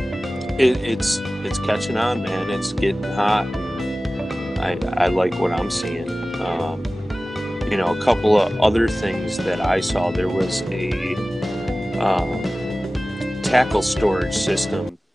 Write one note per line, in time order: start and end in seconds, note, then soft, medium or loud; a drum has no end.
0.00 0.17 F1 medium
0.00 0.23 G3 medium
0.00 0.23 C4 medium
0.00 0.24 F4 medium
0.00 0.75 B4 medium
0.00 0.24 C5 medium
0.00 0.76 D5 medium
0.12 0.22 D4 medium
0.12 0.24 E5 medium
0.23 0.42 F1 medium
0.23 0.43 G3 medium
0.23 0.43 C4 medium
0.23 0.36 C4 medium
0.23 0.43 F4 medium
0.23 0.44 C5 medium
0.23 0.61 F5 medium
0.23 cross-stick loud
0.23 closed hi-hat medium
0.49 0.68 F1 medium
0.49 0.69 G3 medium
0.49 0.69 C4 medium
0.49 0.69 F4 medium
0.49 0.69 C5 medium
0.49 muted clean electric guitar stroke soft
0.49 kick medium
0.49 closed hi-hat medium
0.64 0.73 C4 medium
0.74 1.11 G1 medium
0.74 1.47 G2 medium
0.74 0.94 G3 loud
0.74 0.86 G3 medium
0.74 0.94 B3 medium
0.74 0.94 D4 medium
0.74 0.95 B4 loud
0.74 kick medium
0.74 closed hi-hat medium
0.89 muted clean electric guitar stroke soft
1.00 1.20 G3 medium
1.00 1.12 A3 medium
1.00 1.20 B3 medium
1.00 1.20 D4 medium
1.00 1.53 B4 medium
1.00 kick medium
1.00 closed hi-hat medium
1.25 1.44 G1 medium
1.25 1.45 G3 medium
1.25 1.45 B3 medium
1.25 1.46 D4 medium
1.25 1.46 B4 medium
1.25 cross-stick medium
1.25 closed hi-hat medium
1.50 1.69 G1 medium
1.50 1.70 G3 medium
1.50 1.70 B3 medium
1.50 1.63 B3 medium
1.50 1.71 D4 medium
1.50 1.71 B4 medium
1.50 1.76 D5 medium
1.50 kick medium
1.50 closed hi-hat medium
1.76 1.95 G1 medium
1.76 1.96 G3 medium
1.76 1.88 A3 medium
1.76 1.96 B3 medium
1.76 1.96 D4 medium
1.76 1.96 B4 medium
1.76 2.27 E5 loud
1.76 closed hi-hat medium
1.90 muted clean electric guitar stroke soft
2.01 2.20 G1 medium
2.01 2.21 G3 medium
2.01 2.21 B3 medium
2.01 2.21 D4 medium
2.01 2.22 B4 medium
2.01 closed hi-hat medium
2.16 2.25 B3 medium
2.27 2.46 A1 medium
2.27 2.47 G3 medium
2.27 2.47 B3 medium
2.27 2.47 D4 medium
2.27 2.47 G4 medium
2.27 2.64 D5 medium
2.27 cross-stick loud
2.27 closed hi-hat medium
2.52 2.71 B1 medium
2.52 2.72 G3 medium
2.52 2.72 B3 medium
2.52 2.64 B3 medium
2.52 2.72 D4 medium
2.52 2.73 E4 medium
2.52 closed hi-hat medium
2.77 3.15 C2 loud
2.77 3.50 C3 medium
2.77 2.97 G3 loud
2.77 2.97 C4 medium
2.77 2.90 C4 medium
2.77 2.98 E4 medium
2.77 2.98 B4 loud
2.77 kick loud
2.77 closed hi-hat medium
2.92 muted clean electric guitar stroke soft
3.03 3.23 G3 medium
3.03 3.23 C4 medium
3.03 3.15 D4 medium
3.03 3.23 E4 medium
3.03 3.51 B4 medium
3.03 3.23 D5 medium
3.03 closed hi-hat medium
3.28 3.47 C2 medium
3.28 3.48 G3 medium
3.28 3.49 C4 medium
3.28 3.49 E4 medium
3.28 3.49 A4 medium
3.28 cross-stick medium
3.28 closed hi-hat medium
3.53 3.73 C2 medium
3.53 3.74 G3 medium
3.53 3.74 C4 medium
3.53 3.66 E4 medium
3.53 3.74 E4 medium
3.53 3.74 C5 medium
3.53 3.79 D5 medium
3.53 kick medium
3.53 closed hi-hat medium
3.79 3.98 C2 medium
3.79 3.99 G3 medium
3.79 3.99 C4 medium
3.79 3.92 C4 medium
3.79 3.99 E4 medium
3.79 4.00 B4 loud
3.79 4.29 E5 loud
3.79 closed hi-hat medium
3.94 muted clean electric guitar stroke soft
4.05 4.23 C2 loud
4.05 4.25 G3 medium
4.05 4.25 C4 medium
4.05 4.25 E4 medium
4.05 4.25 B4 medium
4.05 kick medium
4.05 closed hi-hat medium
4.19 4.29 D4 medium
4.30 4.49 D2 medium
4.30 4.50 G3 medium
4.30 4.50 C4 medium
4.30 4.42 C4 medium
4.30 4.50 E4 medium
4.30 4.51 B4 medium
4.30 4.67 E5 medium
4.30 cross-stick loud
4.30 closed hi-hat medium
4.56 4.74 G1 medium
4.56 4.75 G3 medium
4.56 4.76 C4 medium
4.56 4.76 E4 medium
4.56 4.76 B4 medium
4.56 muted clean electric guitar stroke soft
4.56 kick medium
4.56 closed hi-hat medium
4.70 4.80 C4 medium
4.81 5.18 A#1 medium
4.81 5.54 A#2 medium
4.81 5.01 A#3 loud
4.81 4.93 A#3 medium
4.81 5.01 C4 medium
4.81 5.01 F4 medium
4.81 5.02 C5 loud
4.81 kick loud
4.81 closed hi-hat medium
4.96 muted clean electric guitar stroke soft
5.06 5.26 A#3 medium
5.06 5.26 C4 medium
5.06 5.19 C4 medium
5.06 5.27 F4 medium
5.06 5.27 A#4 medium
5.06 5.14 F5 loud
5.06 kick medium
5.06 closed hi-hat medium
5.32 5.51 A#1 medium
5.32 5.52 A#3 medium
5.32 5.52 C4 medium
5.32 5.52 F4 medium
5.32 5.52 C5 medium
5.32 5.57 F5 medium
5.32 cross-stick loud
5.32 closed hi-hat medium
5.57 5.76 A#1 medium
5.57 5.77 A#3 medium
5.57 5.77 C4 medium
5.57 5.70 C4 medium
5.57 5.77 F4 medium
5.57 5.78 C5 medium
5.57 5.84 D5 medium
5.57 kick medium
5.57 closed hi-hat medium
5.82 6.01 A#1 loud
5.82 6.03 A#3 medium
5.82 5.95 A#3 medium
5.82 6.03 C4 medium
5.82 6.03 F4 medium
5.82 5.89 C5 medium
5.82 6.03 C5 loud
5.82 closed hi-hat medium
5.97 muted clean electric guitar stroke soft
6.08 6.27 A#1 medium
6.08 6.28 A#3 medium
6.08 6.28 C4 medium
6.08 6.28 F4 medium
6.08 6.29 A4 medium
6.08 6.56 A#4 medium
6.08 closed hi-hat medium
6.23 6.32 C4 medium
6.33 6.52 C2 medium
6.33 6.53 A#3 medium
6.33 6.54 C4 medium
6.33 6.54 F4 medium
6.33 6.54 C5 medium
6.33 cross-stick loud
6.33 closed hi-hat medium
6.59 7.14 G1 medium
6.59 7.32 G2 medium
6.59 7.01 A3 medium
6.59 6.71 B3 medium
6.59 7.01 D4 medium
6.59 7.01 G4 medium
6.59 7.02 B4 medium
6.59 closed hi-hat medium
6.85 6.97 G3 medium
6.85 kick medium
6.85 closed hi-hat medium
6.99 muted clean electric guitar stroke soft
7.10 7.30 A3 medium
7.10 7.22 A3 medium
7.10 7.30 D4 medium
7.10 7.30 G4 medium
7.10 7.30 A4 medium
7.10 7.58 B4 medium
7.10 kick medium
7.10 closed hi-hat medium
7.35 7.54 G1 medium
7.35 7.55 A3 medium
7.35 7.55 D4 medium
7.35 7.56 G4 medium
7.35 7.56 B4 medium
7.35 cross-stick loud
7.35 closed hi-hat medium
7.61 7.79 G1 medium
7.61 7.81 A3 medium
7.61 7.73 B3 medium
7.61 7.81 D4 medium
7.61 7.81 G4 medium
7.61 7.81 B4 medium
7.61 7.86 D5 loud
7.61 kick medium
7.61 closed hi-hat medium
7.86 8.05 G1 medium
7.86 8.06 A3 medium
7.86 7.99 A3 medium
7.86 8.06 D4 medium
7.86 8.06 G4 medium
7.86 8.59 B4 medium
7.86 8.06 B4 medium
7.86 closed hi-hat medium
8.01 muted clean electric guitar stroke soft
8.12 8.30 G1 medium
8.12 8.32 A3 medium
8.12 8.32 D4 medium
8.12 8.32 G4 medium
8.12 8.32 B4 medium
8.12 kick medium
8.12 closed hi-hat medium
8.26 8.36 G3 medium
8.37 8.56 G1 medium
8.37 8.57 A3 medium
8.37 8.49 A3 medium
8.37 8.57 D4 medium
8.37 8.57 G4 medium
8.37 8.57 B4 medium
8.37 snare soft
8.51 high tom medium
8.63 8.81 G1 medium
8.63 8.82 A3 medium
8.63 8.83 D4 medium
8.63 8.83 G4 medium
8.63 8.83 B4 medium
8.63 muted clean electric guitar stroke soft
8.63 mid tom medium
8.76 8.87 B3 medium
8.76 floor tom medium
8.88 9.06 A1 medium
8.88 9.61 A2 medium
8.88 9.08 A3 medium
8.88 9.00 A3 medium
8.88 9.08 C4 medium
8.88 9.08 E4 medium
8.88 9.41 C5 medium
8.88 9.09 C5 medium
8.88 kick loud
8.88 crash medium
9.02 muted clean electric guitar stroke soft
9.02 closed hi-hat medium
9.13 9.32 A1 medium
9.13 9.33 A3 medium
9.13 9.33 C4 medium
9.13 9.26 C4 medium
9.13 9.34 E4 medium
9.13 9.34 C5 medium
9.13 closed hi-hat medium
9.28 closed hi-hat soft
9.39 9.57 A1 medium
9.39 9.59 A3 medium
9.39 9.59 C4 medium
9.39 9.59 E4 medium
9.39 9.59 G4 medium
9.39 9.64 B4 medium
9.39 snare loud
9.53 closed hi-hat soft
9.64 9.83 A1 medium
9.64 9.84 A3 medium
9.64 9.85 C4 medium
9.64 9.76 D4 medium
9.64 9.85 E4 medium
9.64 9.91 A4 medium
9.64 9.85 C5 medium
9.64 kick medium
9.64 closed hi-hat medium
9.79 closed hi-hat soft
9.89 10.08 A1 medium
9.89 10.10 A3 medium
9.89 10.02 A3 medium
9.89 10.10 C4 medium
9.89 10.10 E4 medium
9.89 10.10 A4 medium
9.89 10.62 E5 medium
9.89 kick medium
9.89 closed hi-hat medium
10.04 muted clean electric guitar stroke soft
10.04 closed hi-hat soft
10.15 10.34 A1 loud
10.15 10.35 A3 medium
10.15 10.35 C4 medium
10.15 10.35 E4 medium
10.15 10.36 C5 medium
10.15 kick medium
10.15 closed hi-hat medium
10.30 10.39 C4 medium
10.30 closed hi-hat medium
10.41 10.59 C2 loud
10.41 10.61 A3 medium
10.41 10.61 C4 medium
10.41 10.61 E4 medium
10.41 10.61 C5 medium
10.41 snare loud
10.55 closed hi-hat soft
10.66 11.03 B1 loud
10.66 11.39 B2 medium
10.66 10.78 F3 medium
10.66 11.08 G3 medium
10.66 11.08 D4 medium
10.66 11.08 F4 medium
10.66 11.08 B4 loud
10.66 closed hi-hat medium
10.80 closed hi-hat medium
10.91 11.04 G3 medium
10.91 11.43 D5 loud
10.91 kick loud
10.91 closed hi-hat medium
11.06 muted clean electric guitar stroke soft
11.06 closed hi-hat medium
11.16 11.35 B1 medium
11.16 11.37 G3 medium
11.16 11.29 A3 medium
11.16 11.37 D4 medium
11.16 11.37 F4 medium
11.16 11.37 B4 medium
11.16 closed hi-hat medium
11.31 closed hi-hat soft
11.42 11.61 B1 loud
11.42 11.62 G3 medium
11.42 11.62 D4 medium
11.42 11.63 F4 medium
11.42 11.63 D5 medium
11.42 11.92 F5 loud
11.42 snare loud
11.56 closed hi-hat soft
11.68 11.86 B1 medium
11.68 11.88 G3 medium
11.68 11.80 B3 medium
11.68 11.88 D4 medium
11.68 11.88 F4 medium
11.68 11.88 B4 medium
11.68 kick medium
11.68 closed hi-hat medium
11.82 closed hi-hat soft
11.93 12.11 B1 medium
11.93 12.13 G3 medium
11.93 12.05 G3 medium
11.93 12.13 D4 medium
11.93 12.13 F4 medium
11.93 12.14 B4 medium
11.93 12.45 F5 loud
11.93 closed hi-hat medium
12.07 muted clean electric guitar stroke soft
12.07 closed hi-hat soft
12.19 12.37 B1 loud
12.19 12.39 G3 medium
12.19 12.39 D4 medium
12.19 12.39 F4 medium
12.19 12.39 B4 medium
12.19 kick medium
12.19 closed hi-hat medium
12.33 12.43 A3 medium
12.33 closed hi-hat medium
12.44 12.62 B1 medium
12.44 12.64 G3 medium
12.44 12.56 G3 medium
12.44 12.64 D4 medium
12.44 12.64 F4 medium
12.44 12.65 B4 medium
12.44 12.81 E5 medium
12.44 snare loud
12.59 closed hi-hat soft
12.69 13.06 C2 medium
12.69 13.42 C3 medium
12.69 13.11 G3 medium
12.69 13.11 D4 medium
12.69 13.12 E4 medium
12.69 muted clean electric guitar stroke soft
12.69 closed hi-hat medium
12.84 12.94 G3 medium
12.84 closed hi-hat medium
12.95 13.07 C4 medium
12.95 13.46 C5 loud
12.95 kick loud
12.95 closed hi-hat medium
13.09 muted clean electric guitar stroke soft
13.09 closed hi-hat soft
13.20 13.39 C2 loud
13.20 13.40 G3 medium
13.20 13.40 D4 medium
13.20 13.32 D4 medium
13.20 13.40 E4 medium
13.20 13.41 C5 medium
13.20 closed hi-hat medium
13.35 closed hi-hat soft
13.45 13.64 C2 loud
13.45 13.66 G3 medium
13.45 13.66 D4 medium
13.45 13.66 E4 medium
13.45 13.72 B4 medium
13.45 13.66 C5 medium
13.45 snare loud
13.60 closed hi-hat soft
13.71 13.90 C2 medium
13.71 13.91 G3 medium
13.71 13.91 D4 medium
13.71 13.83 E4 medium
13.71 13.91 E4 medium
13.71 13.98 A4 medium
13.71 13.91 C5 medium
13.71 kick medium
13.71 closed hi-hat medium
13.86 closed hi-hat soft
13.96 14.15 C2 loud
13.96 14.16 G3 medium
13.96 14.08 G3 medium
13.96 14.16 D4 medium
13.96 14.17 E4 medium
13.96 14.17 C5 loud
13.96 14.69 E5 medium
13.96 kick loud
13.96 closed hi-hat medium
14.11 muted clean electric guitar stroke soft
14.11 closed hi-hat soft
14.21 14.40 C2 loud
14.21 14.41 G3 medium
14.21 14.42 D4 medium
14.21 14.42 E4 medium
14.21 14.42 C5 medium
14.21 kick medium
14.21 closed hi-hat medium
14.36 14.46 A3 medium
14.36 closed hi-hat medium
14.47 14.65 C2 medium
14.47 14.67 G3 medium
14.47 14.67 D4 medium
14.47 14.67 E4 medium
14.47 14.68 D5 medium
14.47 snare loud
14.61 closed hi-hat soft
14.73 14.89 G1 medium
14.73 14.89 G3 medium
14.73 14.85 A3 medium
14.73 14.89 D4 medium
14.73 14.89 E4 medium
14.73 14.89 C5 loud
14.73 closed hi-hat medium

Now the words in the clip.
it, it's it's catching on, man. It's getting hot, and I I like what I'm seeing. Um, you know, a couple of other things that I saw. There was a um, tackle storage system